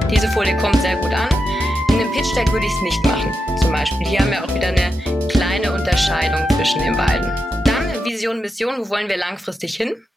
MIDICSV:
0, 0, Header, 1, 5, 480
1, 0, Start_track
1, 0, Tempo, 576923
1, 129, Time_signature, 4, 2, 24, 8
1, 6728, End_track
2, 0, Start_track
2, 0, Title_t, "Analog synth lead"
2, 0, Program_c, 0, 81
2, 142, Note_on_c, 0, 79, 98
2, 359, Note_off_c, 0, 79, 0
2, 385, Note_on_c, 0, 81, 105
2, 1064, Note_off_c, 0, 81, 0
2, 1101, Note_on_c, 0, 83, 117
2, 1344, Note_on_c, 0, 84, 111
2, 1356, Note_off_c, 0, 83, 0
2, 1579, Note_on_c, 0, 83, 112
2, 1592, Note_off_c, 0, 84, 0
2, 1814, Note_off_c, 0, 83, 0
2, 1819, Note_on_c, 0, 83, 100
2, 2038, Note_off_c, 0, 83, 0
2, 2054, Note_on_c, 0, 84, 111
2, 2378, Note_off_c, 0, 84, 0
2, 2378, Note_on_c, 0, 83, 111
2, 2498, Note_off_c, 0, 83, 0
2, 2538, Note_on_c, 0, 81, 97
2, 3700, Note_off_c, 0, 81, 0
2, 4691, Note_on_c, 0, 77, 96
2, 4926, Note_on_c, 0, 79, 117
2, 4939, Note_off_c, 0, 77, 0
2, 5405, Note_on_c, 0, 81, 127
2, 5417, Note_off_c, 0, 79, 0
2, 5887, Note_on_c, 0, 77, 108
2, 5899, Note_off_c, 0, 81, 0
2, 6367, Note_on_c, 0, 76, 92
2, 6380, Note_off_c, 0, 77, 0
2, 6602, Note_off_c, 0, 76, 0
2, 6607, Note_on_c, 0, 74, 88
2, 6728, Note_off_c, 0, 74, 0
2, 6728, End_track
3, 0, Start_track
3, 0, Title_t, "Tine electric piano"
3, 0, Program_c, 1, 4
3, 0, Note_on_c, 1, 60, 73
3, 0, Note_on_c, 1, 67, 67
3, 0, Note_on_c, 1, 71, 66
3, 0, Note_on_c, 1, 76, 79
3, 128, Note_off_c, 1, 60, 0
3, 129, Note_off_c, 1, 67, 0
3, 130, Note_off_c, 1, 71, 0
3, 131, Note_off_c, 1, 76, 0
3, 366, Note_on_c, 1, 60, 77
3, 368, Note_on_c, 1, 65, 78
3, 369, Note_on_c, 1, 69, 76
3, 372, Note_on_c, 1, 74, 88
3, 562, Note_off_c, 1, 60, 0
3, 563, Note_off_c, 1, 65, 0
3, 564, Note_off_c, 1, 69, 0
3, 565, Note_off_c, 1, 74, 0
3, 725, Note_on_c, 1, 60, 82
3, 729, Note_on_c, 1, 65, 75
3, 731, Note_on_c, 1, 69, 67
3, 734, Note_on_c, 1, 74, 87
3, 986, Note_off_c, 1, 60, 0
3, 988, Note_off_c, 1, 65, 0
3, 989, Note_off_c, 1, 69, 0
3, 991, Note_off_c, 1, 74, 0
3, 1209, Note_on_c, 1, 59, 70
3, 1212, Note_on_c, 1, 65, 63
3, 1214, Note_on_c, 1, 67, 67
3, 1216, Note_on_c, 1, 74, 76
3, 1403, Note_off_c, 1, 59, 0
3, 1405, Note_off_c, 1, 65, 0
3, 1406, Note_off_c, 1, 67, 0
3, 1407, Note_off_c, 1, 74, 0
3, 1566, Note_on_c, 1, 59, 77
3, 1567, Note_on_c, 1, 65, 69
3, 1570, Note_on_c, 1, 67, 68
3, 1573, Note_on_c, 1, 74, 84
3, 1801, Note_off_c, 1, 65, 0
3, 1807, Note_off_c, 1, 59, 0
3, 1808, Note_on_c, 1, 60, 74
3, 1810, Note_off_c, 1, 67, 0
3, 1811, Note_off_c, 1, 74, 0
3, 1811, Note_on_c, 1, 65, 69
3, 1814, Note_on_c, 1, 69, 70
3, 1815, Note_on_c, 1, 76, 89
3, 2385, Note_off_c, 1, 60, 0
3, 2386, Note_off_c, 1, 65, 0
3, 2388, Note_off_c, 1, 69, 0
3, 2388, Note_off_c, 1, 76, 0
3, 2525, Note_on_c, 1, 60, 71
3, 2526, Note_on_c, 1, 65, 68
3, 2529, Note_on_c, 1, 69, 66
3, 2531, Note_on_c, 1, 76, 83
3, 2721, Note_off_c, 1, 60, 0
3, 2722, Note_off_c, 1, 65, 0
3, 2723, Note_off_c, 1, 69, 0
3, 2724, Note_off_c, 1, 76, 0
3, 2886, Note_on_c, 1, 60, 74
3, 2889, Note_on_c, 1, 65, 68
3, 2890, Note_on_c, 1, 69, 68
3, 2893, Note_on_c, 1, 76, 79
3, 3007, Note_off_c, 1, 60, 0
3, 3009, Note_off_c, 1, 65, 0
3, 3009, Note_off_c, 1, 69, 0
3, 3011, Note_off_c, 1, 76, 0
3, 3369, Note_on_c, 1, 60, 100
3, 3370, Note_on_c, 1, 67, 85
3, 3373, Note_on_c, 1, 71, 84
3, 3374, Note_on_c, 1, 76, 104
3, 3563, Note_off_c, 1, 60, 0
3, 3564, Note_off_c, 1, 67, 0
3, 3565, Note_off_c, 1, 71, 0
3, 3566, Note_off_c, 1, 76, 0
3, 3727, Note_on_c, 1, 60, 88
3, 3728, Note_on_c, 1, 67, 81
3, 3731, Note_on_c, 1, 71, 84
3, 3733, Note_on_c, 1, 76, 102
3, 3968, Note_off_c, 1, 60, 0
3, 3969, Note_off_c, 1, 67, 0
3, 3970, Note_off_c, 1, 71, 0
3, 3971, Note_off_c, 1, 76, 0
3, 4205, Note_on_c, 1, 60, 97
3, 4208, Note_on_c, 1, 65, 90
3, 4210, Note_on_c, 1, 69, 93
3, 4212, Note_on_c, 1, 74, 108
3, 4401, Note_off_c, 1, 60, 0
3, 4403, Note_off_c, 1, 65, 0
3, 4404, Note_off_c, 1, 69, 0
3, 4405, Note_off_c, 1, 74, 0
3, 4566, Note_on_c, 1, 60, 79
3, 4569, Note_on_c, 1, 65, 75
3, 4572, Note_on_c, 1, 69, 73
3, 4573, Note_on_c, 1, 74, 88
3, 4827, Note_off_c, 1, 60, 0
3, 4828, Note_off_c, 1, 65, 0
3, 4830, Note_off_c, 1, 69, 0
3, 4830, Note_off_c, 1, 74, 0
3, 5046, Note_on_c, 1, 59, 71
3, 5047, Note_on_c, 1, 65, 69
3, 5050, Note_on_c, 1, 67, 71
3, 5051, Note_on_c, 1, 74, 81
3, 5242, Note_off_c, 1, 59, 0
3, 5242, Note_off_c, 1, 65, 0
3, 5244, Note_off_c, 1, 67, 0
3, 5245, Note_off_c, 1, 74, 0
3, 5405, Note_on_c, 1, 59, 76
3, 5408, Note_on_c, 1, 65, 70
3, 5410, Note_on_c, 1, 67, 71
3, 5410, Note_on_c, 1, 74, 81
3, 5638, Note_off_c, 1, 65, 0
3, 5644, Note_on_c, 1, 60, 78
3, 5647, Note_off_c, 1, 59, 0
3, 5648, Note_on_c, 1, 65, 72
3, 5649, Note_off_c, 1, 67, 0
3, 5649, Note_on_c, 1, 69, 73
3, 5650, Note_off_c, 1, 74, 0
3, 5652, Note_on_c, 1, 77, 92
3, 6223, Note_off_c, 1, 60, 0
3, 6224, Note_off_c, 1, 65, 0
3, 6225, Note_off_c, 1, 69, 0
3, 6226, Note_off_c, 1, 77, 0
3, 6365, Note_on_c, 1, 60, 71
3, 6365, Note_on_c, 1, 65, 66
3, 6369, Note_on_c, 1, 69, 67
3, 6371, Note_on_c, 1, 76, 81
3, 6561, Note_off_c, 1, 60, 0
3, 6561, Note_off_c, 1, 65, 0
3, 6563, Note_off_c, 1, 69, 0
3, 6565, Note_off_c, 1, 76, 0
3, 6728, End_track
4, 0, Start_track
4, 0, Title_t, "Analog synth bass"
4, 0, Program_c, 2, 38
4, 11, Note_on_c, 2, 36, 91
4, 102, Note_off_c, 2, 36, 0
4, 132, Note_on_c, 2, 38, 110
4, 315, Note_off_c, 2, 38, 0
4, 368, Note_on_c, 2, 38, 106
4, 552, Note_off_c, 2, 38, 0
4, 613, Note_on_c, 2, 36, 97
4, 796, Note_off_c, 2, 36, 0
4, 853, Note_on_c, 2, 38, 85
4, 1035, Note_off_c, 2, 38, 0
4, 1090, Note_on_c, 2, 31, 107
4, 1274, Note_off_c, 2, 31, 0
4, 1331, Note_on_c, 2, 38, 99
4, 1514, Note_off_c, 2, 38, 0
4, 1572, Note_on_c, 2, 43, 94
4, 1663, Note_off_c, 2, 43, 0
4, 1811, Note_on_c, 2, 29, 88
4, 1902, Note_off_c, 2, 29, 0
4, 1933, Note_on_c, 2, 31, 92
4, 2024, Note_off_c, 2, 31, 0
4, 2052, Note_on_c, 2, 29, 104
4, 2327, Note_off_c, 2, 29, 0
4, 2415, Note_on_c, 2, 33, 100
4, 2505, Note_off_c, 2, 33, 0
4, 2653, Note_on_c, 2, 31, 91
4, 2744, Note_off_c, 2, 31, 0
4, 2894, Note_on_c, 2, 29, 98
4, 2984, Note_off_c, 2, 29, 0
4, 3012, Note_on_c, 2, 36, 119
4, 3195, Note_off_c, 2, 36, 0
4, 3254, Note_on_c, 2, 36, 97
4, 3436, Note_off_c, 2, 36, 0
4, 3492, Note_on_c, 2, 48, 105
4, 3583, Note_off_c, 2, 48, 0
4, 3731, Note_on_c, 2, 36, 93
4, 3822, Note_off_c, 2, 36, 0
4, 3851, Note_on_c, 2, 36, 96
4, 3942, Note_off_c, 2, 36, 0
4, 3971, Note_on_c, 2, 38, 111
4, 4154, Note_off_c, 2, 38, 0
4, 4211, Note_on_c, 2, 38, 99
4, 4394, Note_off_c, 2, 38, 0
4, 4450, Note_on_c, 2, 36, 96
4, 4634, Note_off_c, 2, 36, 0
4, 4691, Note_on_c, 2, 38, 90
4, 4874, Note_off_c, 2, 38, 0
4, 4930, Note_on_c, 2, 31, 113
4, 5114, Note_off_c, 2, 31, 0
4, 5172, Note_on_c, 2, 38, 94
4, 5355, Note_off_c, 2, 38, 0
4, 5408, Note_on_c, 2, 43, 110
4, 5501, Note_off_c, 2, 43, 0
4, 5652, Note_on_c, 2, 29, 100
4, 5743, Note_off_c, 2, 29, 0
4, 5773, Note_on_c, 2, 31, 90
4, 5864, Note_off_c, 2, 31, 0
4, 5891, Note_on_c, 2, 29, 106
4, 6166, Note_off_c, 2, 29, 0
4, 6251, Note_on_c, 2, 33, 89
4, 6342, Note_off_c, 2, 33, 0
4, 6492, Note_on_c, 2, 31, 90
4, 6583, Note_off_c, 2, 31, 0
4, 6728, End_track
5, 0, Start_track
5, 0, Title_t, "Drums"
5, 12, Note_on_c, 9, 43, 96
5, 96, Note_off_c, 9, 43, 0
5, 131, Note_on_c, 9, 36, 123
5, 132, Note_on_c, 9, 42, 103
5, 214, Note_off_c, 9, 36, 0
5, 216, Note_off_c, 9, 42, 0
5, 252, Note_on_c, 9, 42, 57
5, 336, Note_off_c, 9, 42, 0
5, 374, Note_on_c, 9, 42, 76
5, 457, Note_off_c, 9, 42, 0
5, 496, Note_on_c, 9, 42, 54
5, 579, Note_off_c, 9, 42, 0
5, 611, Note_on_c, 9, 36, 115
5, 618, Note_on_c, 9, 38, 117
5, 694, Note_off_c, 9, 36, 0
5, 701, Note_off_c, 9, 38, 0
5, 734, Note_on_c, 9, 42, 44
5, 818, Note_off_c, 9, 42, 0
5, 851, Note_on_c, 9, 42, 84
5, 934, Note_off_c, 9, 42, 0
5, 973, Note_on_c, 9, 42, 57
5, 1056, Note_off_c, 9, 42, 0
5, 1090, Note_on_c, 9, 36, 118
5, 1094, Note_on_c, 9, 42, 96
5, 1173, Note_off_c, 9, 36, 0
5, 1178, Note_off_c, 9, 42, 0
5, 1216, Note_on_c, 9, 42, 55
5, 1299, Note_off_c, 9, 42, 0
5, 1334, Note_on_c, 9, 42, 83
5, 1417, Note_off_c, 9, 42, 0
5, 1457, Note_on_c, 9, 42, 55
5, 1541, Note_off_c, 9, 42, 0
5, 1571, Note_on_c, 9, 36, 114
5, 1576, Note_on_c, 9, 38, 111
5, 1655, Note_off_c, 9, 36, 0
5, 1659, Note_off_c, 9, 38, 0
5, 1697, Note_on_c, 9, 42, 50
5, 1780, Note_off_c, 9, 42, 0
5, 1815, Note_on_c, 9, 42, 81
5, 1899, Note_off_c, 9, 42, 0
5, 1933, Note_on_c, 9, 42, 56
5, 2016, Note_off_c, 9, 42, 0
5, 2052, Note_on_c, 9, 36, 122
5, 2053, Note_on_c, 9, 42, 102
5, 2135, Note_off_c, 9, 36, 0
5, 2136, Note_off_c, 9, 42, 0
5, 2175, Note_on_c, 9, 42, 52
5, 2258, Note_off_c, 9, 42, 0
5, 2294, Note_on_c, 9, 42, 73
5, 2378, Note_off_c, 9, 42, 0
5, 2415, Note_on_c, 9, 42, 55
5, 2498, Note_off_c, 9, 42, 0
5, 2532, Note_on_c, 9, 36, 108
5, 2540, Note_on_c, 9, 38, 109
5, 2615, Note_off_c, 9, 36, 0
5, 2623, Note_off_c, 9, 38, 0
5, 2658, Note_on_c, 9, 42, 46
5, 2741, Note_off_c, 9, 42, 0
5, 2772, Note_on_c, 9, 42, 78
5, 2855, Note_off_c, 9, 42, 0
5, 2892, Note_on_c, 9, 42, 57
5, 2975, Note_off_c, 9, 42, 0
5, 3010, Note_on_c, 9, 36, 118
5, 3014, Note_on_c, 9, 42, 104
5, 3093, Note_off_c, 9, 36, 0
5, 3097, Note_off_c, 9, 42, 0
5, 3134, Note_on_c, 9, 42, 53
5, 3217, Note_off_c, 9, 42, 0
5, 3251, Note_on_c, 9, 42, 85
5, 3335, Note_off_c, 9, 42, 0
5, 3375, Note_on_c, 9, 42, 57
5, 3459, Note_off_c, 9, 42, 0
5, 3490, Note_on_c, 9, 36, 108
5, 3494, Note_on_c, 9, 38, 110
5, 3573, Note_off_c, 9, 36, 0
5, 3577, Note_off_c, 9, 38, 0
5, 3614, Note_on_c, 9, 42, 50
5, 3697, Note_off_c, 9, 42, 0
5, 3732, Note_on_c, 9, 42, 86
5, 3815, Note_off_c, 9, 42, 0
5, 3850, Note_on_c, 9, 42, 54
5, 3933, Note_off_c, 9, 42, 0
5, 3970, Note_on_c, 9, 36, 121
5, 3971, Note_on_c, 9, 42, 99
5, 4053, Note_off_c, 9, 36, 0
5, 4055, Note_off_c, 9, 42, 0
5, 4090, Note_on_c, 9, 42, 52
5, 4173, Note_off_c, 9, 42, 0
5, 4209, Note_on_c, 9, 42, 72
5, 4293, Note_off_c, 9, 42, 0
5, 4332, Note_on_c, 9, 42, 58
5, 4416, Note_off_c, 9, 42, 0
5, 4449, Note_on_c, 9, 36, 115
5, 4452, Note_on_c, 9, 38, 118
5, 4532, Note_off_c, 9, 36, 0
5, 4536, Note_off_c, 9, 38, 0
5, 4574, Note_on_c, 9, 42, 43
5, 4657, Note_off_c, 9, 42, 0
5, 4689, Note_on_c, 9, 42, 79
5, 4772, Note_off_c, 9, 42, 0
5, 4809, Note_on_c, 9, 42, 55
5, 4892, Note_off_c, 9, 42, 0
5, 4929, Note_on_c, 9, 36, 125
5, 4930, Note_on_c, 9, 42, 97
5, 5012, Note_off_c, 9, 36, 0
5, 5013, Note_off_c, 9, 42, 0
5, 5053, Note_on_c, 9, 42, 52
5, 5136, Note_off_c, 9, 42, 0
5, 5171, Note_on_c, 9, 42, 87
5, 5254, Note_off_c, 9, 42, 0
5, 5294, Note_on_c, 9, 42, 58
5, 5377, Note_off_c, 9, 42, 0
5, 5409, Note_on_c, 9, 36, 117
5, 5412, Note_on_c, 9, 38, 112
5, 5492, Note_off_c, 9, 36, 0
5, 5495, Note_off_c, 9, 38, 0
5, 5532, Note_on_c, 9, 42, 48
5, 5615, Note_off_c, 9, 42, 0
5, 5650, Note_on_c, 9, 42, 84
5, 5733, Note_off_c, 9, 42, 0
5, 5769, Note_on_c, 9, 42, 53
5, 5853, Note_off_c, 9, 42, 0
5, 5889, Note_on_c, 9, 42, 101
5, 5890, Note_on_c, 9, 36, 120
5, 5972, Note_off_c, 9, 42, 0
5, 5973, Note_off_c, 9, 36, 0
5, 6011, Note_on_c, 9, 42, 55
5, 6094, Note_off_c, 9, 42, 0
5, 6129, Note_on_c, 9, 42, 73
5, 6212, Note_off_c, 9, 42, 0
5, 6254, Note_on_c, 9, 42, 55
5, 6337, Note_off_c, 9, 42, 0
5, 6370, Note_on_c, 9, 36, 109
5, 6374, Note_on_c, 9, 38, 120
5, 6453, Note_off_c, 9, 36, 0
5, 6457, Note_off_c, 9, 38, 0
5, 6494, Note_on_c, 9, 42, 44
5, 6577, Note_off_c, 9, 42, 0
5, 6608, Note_on_c, 9, 42, 76
5, 6691, Note_off_c, 9, 42, 0
5, 6728, End_track
0, 0, End_of_file